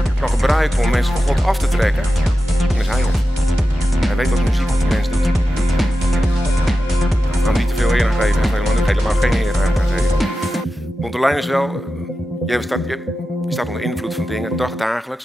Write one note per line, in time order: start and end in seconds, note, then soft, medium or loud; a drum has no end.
0.00 10.63 F3 medium
0.00 10.63 C4 medium
0.00 14.82 F4 medium
0.00 14.82 C5 medium
0.00 14.82 C6 medium
0.06 0.12 F2 medium
0.06 kick loud
0.06 closed hi-hat medium
0.06 ride medium
0.17 0.29 D#2 medium
0.17 ride soft
0.28 0.39 F1 loud
0.28 0.32 G2 medium
0.28 open hi-hat loud
0.28 ride medium
0.39 0.50 F1 medium
0.39 0.51 D#2 medium
0.39 closed hi-hat medium
0.49 0.56 F2 medium
0.49 kick loud
0.49 snare loud
0.49 closed hi-hat medium
0.49 ride medium
0.72 0.83 F1 loud
0.72 0.76 F2 loud
0.72 open hi-hat loud
0.72 ride medium
0.83 0.94 F1 medium
0.83 0.89 F3 medium
0.83 closed hi-hat medium
0.83 ride soft
0.93 1.17 F3 medium
0.93 kick loud
0.93 closed hi-hat medium
0.93 ride medium
1.06 snare soft
1.16 1.27 F1 medium
1.16 1.20 G2 medium
1.16 open hi-hat loud
1.16 ride medium
1.28 1.38 F1 medium
1.28 1.40 D#2 medium
1.28 closed hi-hat medium
1.28 ride soft
1.38 1.44 F2 medium
1.38 kick loud
1.38 snare loud
1.38 closed hi-hat medium
1.38 ride medium
1.50 ride soft
1.60 1.71 F1 loud
1.60 1.64 F2 loud
1.60 open hi-hat loud
1.60 ride medium
1.72 1.82 F1 medium
1.72 1.77 F3 medium
1.72 closed hi-hat medium
1.82 1.89 F2 medium
1.82 kick loud
1.82 closed hi-hat medium
1.82 ride medium
1.94 2.06 D#2 medium
2.04 2.15 F1 medium
2.04 2.08 G2 medium
2.04 open hi-hat loud
2.04 ride medium
2.16 2.26 F1 medium
2.16 2.28 D#2 medium
2.16 snare soft
2.16 closed hi-hat medium
2.26 2.33 F2 medium
2.26 kick loud
2.26 snare loud
2.26 closed hi-hat medium
2.26 ride medium
2.38 open hi-hat medium
2.48 2.59 F1 loud
2.48 2.52 F2 loud
2.48 snare medium
2.48 open hi-hat loud
2.48 ride medium
2.60 2.70 F1 medium
2.60 2.66 F3 medium
2.60 closed hi-hat medium
2.70 2.77 F3 medium
2.70 kick loud
2.70 closed hi-hat medium
2.70 open hi-hat medium
2.82 snare soft
2.92 3.04 F1 loud
2.92 3.06 F2 loud
2.92 open hi-hat loud
2.92 ride medium
3.04 3.10 F1 medium
3.04 3.14 F1 medium
3.04 closed hi-hat medium
3.04 ride soft
3.14 3.21 G2 medium
3.14 kick loud
3.14 snare loud
3.14 closed hi-hat medium
3.14 ride medium
3.36 3.48 F1 loud
3.36 3.43 D#2 medium
3.36 open hi-hat loud
3.36 ride medium
3.48 3.58 F1 medium
3.48 3.54 F2 medium
3.48 closed hi-hat medium
3.58 3.65 F2 medium
3.58 kick loud
3.58 closed hi-hat medium
3.58 ride medium
3.70 3.82 D#2 medium
3.70 ride soft
3.81 3.92 F1 loud
3.81 3.85 G2 medium
3.81 open hi-hat loud
3.81 ride medium
3.92 4.03 F1 medium
3.92 4.04 D#2 medium
3.92 closed hi-hat medium
4.03 4.09 F2 medium
4.03 kick loud
4.03 snare loud
4.03 closed hi-hat medium
4.03 ride medium
4.25 4.36 F1 loud
4.25 4.29 F2 loud
4.25 open hi-hat loud
4.25 ride medium
4.36 4.47 F1 medium
4.36 4.42 F3 medium
4.36 closed hi-hat medium
4.36 ride soft
4.47 4.70 F3 medium
4.47 kick loud
4.47 closed hi-hat medium
4.47 ride medium
4.59 snare soft
4.68 4.80 F1 loud
4.68 4.73 G2 medium
4.68 open hi-hat loud
4.68 ride medium
4.80 4.91 F1 medium
4.80 4.93 D#2 medium
4.80 closed hi-hat medium
4.80 ride soft
4.91 4.97 F2 medium
4.91 kick loud
4.91 snare loud
4.91 closed hi-hat medium
4.91 ride medium
5.03 ride soft
5.13 5.24 F1 loud
5.13 5.17 F2 loud
5.13 open hi-hat loud
5.13 ride medium
5.25 5.35 F1 medium
5.25 5.30 F3 medium
5.25 closed hi-hat medium
5.35 5.42 F2 medium
5.35 kick loud
5.35 closed hi-hat medium
5.35 ride medium
5.47 5.59 D#2 medium
5.56 5.68 F1 loud
5.56 5.61 G2 medium
5.56 snare medium
5.56 open hi-hat loud
5.56 ride medium
5.69 5.79 F1 medium
5.69 5.81 D#2 medium
5.69 snare soft
5.69 closed hi-hat medium
5.79 5.86 F2 medium
5.79 kick loud
5.79 snare loud
5.79 closed hi-hat medium
5.79 ride medium
5.91 open hi-hat medium
6.01 6.12 F1 loud
6.01 6.05 F2 loud
6.01 snare medium
6.01 open hi-hat loud
6.01 ride medium
6.13 6.23 F1 medium
6.13 6.19 F3 medium
6.13 closed hi-hat medium
6.23 6.47 F3 medium
6.23 kick loud
6.23 closed hi-hat medium
6.23 open hi-hat medium
6.35 snare soft
6.45 6.57 F1 loud
6.45 6.49 G2 medium
6.45 open hi-hat loud
6.45 ride medium
6.57 6.67 F1 medium
6.57 6.69 D#2 medium
6.57 closed hi-hat medium
6.57 ride soft
6.67 6.74 F2 medium
6.67 kick loud
6.67 snare loud
6.67 closed hi-hat medium
6.67 ride medium
6.89 7.01 F1 loud
6.89 6.93 F2 loud
6.89 snare loud
6.89 open hi-hat loud
6.89 ride medium
7.01 7.11 F1 medium
7.01 7.07 F3 medium
7.01 closed hi-hat medium
7.12 7.18 F2 medium
7.12 kick loud
7.12 closed hi-hat medium
7.12 ride medium
7.23 7.35 D#2 medium
7.23 ride soft
7.33 7.45 F1 loud
7.33 7.37 G2 medium
7.33 open hi-hat loud
7.33 ride medium
7.45 7.56 F1 medium
7.45 7.57 D#2 medium
7.45 closed hi-hat medium
7.55 7.62 F2 medium
7.55 kick loud
7.55 snare loud
7.55 closed hi-hat medium
7.55 ride medium
7.77 7.89 F1 loud
7.77 7.82 F2 loud
7.77 snare soft
7.77 open hi-hat loud
7.77 ride medium
7.89 8.00 F1 medium
7.89 7.95 F3 medium
7.89 closed hi-hat medium
7.89 ride soft
8.00 8.23 F3 medium
8.00 kick loud
8.00 closed hi-hat medium
8.00 ride loud
8.11 snare soft
8.21 8.33 F1 loud
8.21 8.26 G2 medium
8.21 open hi-hat loud
8.21 ride medium
8.33 8.44 F1 medium
8.33 8.45 D#2 medium
8.33 closed hi-hat medium
8.33 ride soft
8.44 8.50 F2 medium
8.44 kick loud
8.44 snare loud
8.44 closed hi-hat medium
8.44 ride medium
8.56 ride soft
8.66 8.77 F1 loud
8.66 8.70 F2 loud
8.66 snare loud
8.66 open hi-hat loud
8.66 ride medium
8.78 8.88 F1 medium
8.78 8.83 F3 medium
8.78 closed hi-hat medium
8.78 ride soft
8.88 8.94 F2 medium
8.88 kick loud
8.88 closed hi-hat medium
8.88 ride medium
8.99 9.12 D#2 medium
8.99 snare loud
8.99 ride medium
9.10 9.21 F1 loud
9.10 9.14 G2 medium
9.10 snare medium
9.10 open hi-hat loud
9.10 ride soft
9.22 9.32 F1 medium
9.22 9.34 D#2 medium
9.22 closed hi-hat medium
9.22 ride medium
9.32 9.39 F2 medium
9.32 kick loud
9.32 snare loud
9.32 closed hi-hat medium
9.32 ride medium
9.44 open hi-hat medium
9.54 9.65 F1 loud
9.54 9.58 F2 loud
9.54 open hi-hat loud
9.54 ride medium
9.66 9.76 F1 medium
9.66 9.72 F3 medium
9.66 closed hi-hat medium
9.76 10.00 F3 medium
9.76 kick loud
9.76 closed hi-hat medium
9.76 open hi-hat medium
9.87 snare soft
9.98 10.09 F1 loud
9.98 10.02 G2 medium
9.98 open hi-hat loud
9.98 ride medium
10.09 10.20 F1 medium
10.09 10.22 D#2 medium
10.09 closed hi-hat medium
10.09 ride soft
10.20 10.27 F2 medium
10.20 snare loud
10.20 closed hi-hat medium
10.42 10.46 F2 loud
10.42 snare medium
10.42 open hi-hat loud
10.42 ride medium
10.54 10.60 F3 medium
10.54 snare medium
10.54 closed hi-hat medium
10.64 10.71 F2 medium
10.64 10.71 F3 medium
10.64 14.82 F3 medium
10.64 10.71 C4 medium
10.64 14.82 C4 medium
10.64 10.71 C5 loud
10.64 downlifter medium
10.76 10.88 D#2 medium
10.87 10.90 G2 medium
10.98 11.10 D#2 medium
10.98 11.07 F3 loud
10.98 11.07 C4 medium
10.98 11.07 C5 loud
11.09 11.15 F2 medium
11.31 11.35 F2 loud
11.31 11.37 F3 medium
11.31 11.37 C4 medium
11.31 11.37 C5 medium
11.42 11.48 F3 medium
11.53 11.76 F3 medium
11.75 11.79 G2 medium
11.75 11.85 F3 medium
11.75 11.85 C4 medium
11.75 11.85 C5 loud
11.86 11.98 D#2 medium
11.97 12.03 F2 medium
12.09 12.38 F3 medium
12.09 12.38 C4 medium
12.09 12.38 C5 medium
12.19 12.23 F2 loud
12.30 12.36 F3 medium
12.41 12.47 F2 medium
12.41 12.47 F3 medium
12.41 12.47 C4 medium
12.41 12.47 C5 loud
12.53 12.64 D#2 medium
12.63 12.67 G2 medium
12.75 12.87 D#2 medium
12.75 12.84 F3 loud
12.75 12.84 C4 medium
12.75 12.84 C5 loud
12.85 12.92 F2 medium
13.07 13.11 F2 loud
13.07 13.14 F3 medium
13.07 13.14 C4 medium
13.07 13.14 C5 medium
13.19 13.25 F3 medium
13.29 13.53 F3 medium
13.51 13.55 G2 medium
13.51 13.62 F3 medium
13.51 13.62 C4 medium
13.51 13.62 C5 loud
13.63 13.75 D#2 medium
13.73 13.80 F2 medium
13.85 14.15 F3 medium
13.85 14.15 C4 medium
13.85 14.15 C5 medium
13.95 13.99 F2 loud
14.07 14.13 F3 medium
14.17 14.24 F2 medium
14.17 14.24 F3 medium
14.17 14.24 C4 medium
14.17 14.24 C5 loud
14.29 14.41 D#2 medium
14.39 14.43 G2 medium
14.51 14.63 D#2 medium
14.51 14.60 F3 loud
14.51 14.60 C4 medium
14.51 14.60 C5 loud
14.61 14.68 F2 medium